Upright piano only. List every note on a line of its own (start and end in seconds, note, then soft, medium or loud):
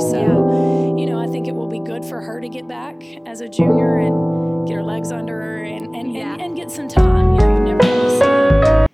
0.00 0.25 E3 soft
0.00 0.31 G#3 soft
0.00 0.19 B3 soft
0.00 0.33 D#4 medium
0.00 0.33 F#4 medium
0.00 0.18 G#4 soft
0.00 0.16 B4 medium
0.00 0.32 D#5 medium
0.00 0.33 E5 medium
0.00 0.33 F#5 medium
0.00 0.33 G#5 medium
0.18 0.28 B3 soft
0.18 0.57 G#4 medium
0.27 3.57 E3 medium
0.27 3.59 B3 medium
0.32 3.61 C4 medium
0.32 3.62 D4 medium
0.37 3.63 G4 medium
3.59 6.91 E3 medium
3.59 6.92 B3 medium
3.64 6.93 C4 medium
3.64 6.94 D4 medium
3.69 6.96 A4 medium
6.97 7.37 F#3 medium
6.97 7.36 F#4 medium
7.38 8.60 F#3 medium
7.38 7.79 G#3 medium
7.38 8.61 D#4 medium
7.38 7.77 G#4 medium
7.80 8.20 B3 medium
7.80 8.19 B4 loud
8.21 8.62 C#4 medium
8.21 8.65 C#5 loud
8.62 8.87 D#4 medium
8.62 8.87 D#5 loud